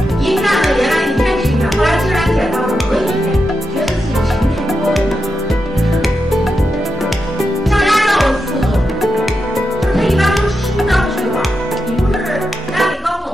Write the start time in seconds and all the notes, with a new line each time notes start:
Already playing: E3 G3 D4 E4 G4 B4
0.08 A1 G3 A3 C4 E4 A4, kick, shaker
0.25 E4
0.37 G4, low woodblock, shaker
0.50 G3 C4 E4, shaker
0.55 A4
0.63 G4 A4, finger snap, kick, shaker
0.79 C5
0.91 A4, shaker
1.07 shaker
1.18 G4 B4, kick, shaker
1.32 E4
1.45 D2, shaker
1.60 G4, shaker
1.72 A1 A4, finger snap, kick, shaker
1.99 C5, shaker
2.14 A4, low woodblock, shaker
2.25 A1 G3 C4 E4 A4, kick, shaker
2.41 E4
2.52 G4, shaker
2.65 G3 C4 E4, shaker
2.71 A4
2.79 A4, finger snap, kick, shaker
2.95 C5
3.07 G4 A4, shaker
3.23 shaker
3.33 E1 G4, kick, shaker
3.49 E4, low woodblock
3.62 shaker
3.76 E4, shaker
3.88 A1 C5, finger snap, kick, shaker
4.14 E1 G3 C4 E4 A4 C5, shaker
4.30 E5, low woodblock, shaker
4.41 E1 G3 B3 D4 E4 B4, kick, shaker
4.57 D4, high bongo
4.69 E4 G4, low woodblock, shaker
4.82 G3 D4 E4, shaker
4.87 B4
4.96 G4, finger snap, kick, shaker
5.11 B4, high bongo
5.23 G4, shaker
5.39 shaker
5.50 E4 B4, kick, high bongo, shaker
5.66 D4
5.77 A1, shaker
5.92 E4, shaker
6.04 E1 G4 B4, finger snap, kick, high bongo, shaker
6.31 A4 B4, shaker
6.47 G4, high bongo, low woodblock, shaker
6.57 E1 G3 D4 E4 B4, kick, shaker
6.73 D4
6.85 E4, shaker
6.98 G3 D4 E4, high bongo, shaker
7.04 B4
7.12 G4, finger snap, kick, shaker
7.27 B4
7.39 G4, high bongo, shaker
7.55 shaker
7.66 B1 E4, kick, shaker
7.81 D4, low woodblock
7.94 high bongo, shaker
8.08 E4, shaker
8.20 G4, finger snap, kick, shaker
8.36 high bongo
8.47 B4, shaker
8.63 B1 G4, low woodblock, shaker
8.73 B1 D#3 A3 D#4 F#4 B4, kick, shaker
8.89 D#4, high bongo
9.01 F#4 A4, low woodblock, shaker
9.15 A3 D#4 F#4, shaker
9.20 B4
9.28 A4, finger snap, kick, high bongo, shaker
9.43 B4
9.55 A4 B4, shaker
9.71 shaker
9.82 F#4, kick, high bongo, shaker
9.98 D#4
10.09 D#2, shaker
10.24 F#4, high bongo, shaker
10.36 B1 A4, finger snap, kick, shaker
10.63 B4, shaker
10.79 A4, high bongo, low woodblock, shaker
10.90 B1 A3 D#4 F#4 B4, kick, shaker
11.06 D#4
11.17 F#4, high bongo, low woodblock, shaker
11.30 A3 D#4 F#4, shaker
11.36 B4
11.44 A4, finger snap, kick, shaker
11.60 B4
11.71 A4, high bongo, shaker
11.87 shaker
11.98 F#1 F#4, kick, shaker
12.14 D#4, high bongo, low woodblock
12.26 shaker
12.41 F#4, shaker
12.53 A4, finger snap, shaker
12.68 cross-stick, high bongo
12.79 A3 D#4 F#4 B4, cross-stick, shaker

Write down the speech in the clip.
一片呢原来一天吃一片，后来竟然减到了隔一天，觉得自己情绪波动的时候不吃，情绪波动不吃了。降压药的副作用是什么呀？就是它一般都舒张血管，你不是压力高吗？